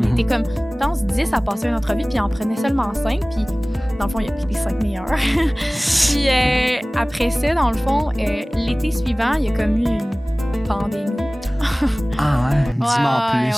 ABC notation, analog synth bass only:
X:1
M:4/4
L:1/16
Q:"Swing 16ths" 1/4=113
K:Am
V:1 name="Analog synth bass" clef=bass
A,,,4 z2 G,,, A,,,2 z A,,, z2 A,,,3- | A,,, z4 z G,,, A,,, z A,,, A,,,3 z G,,, E,,, | A,,,4 z2 G,,, A,,,2 z A,,, z2 A,,,3- | A,,, z4 z G,,, A,,, z A,,, A,,,4 z2 |
A,,,4 z2 G,,, A,,,2 z A,,, z2 A,,,3- | A,,, z4 z G,,, A,,, z A,,, A,,,3 z G,,, E,,, |]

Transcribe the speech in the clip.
Mhm. était comme, je pense, 10 à passer une entrevue, puis en prenait seulement 5. Puis, dans le fond, il a pris les 5 meilleurs. Puis euh, après ça, dans le fond, euh, l'été suivant, il y a comme eu une pandémie. Ah ouais, dis-moi Ouais, en plus.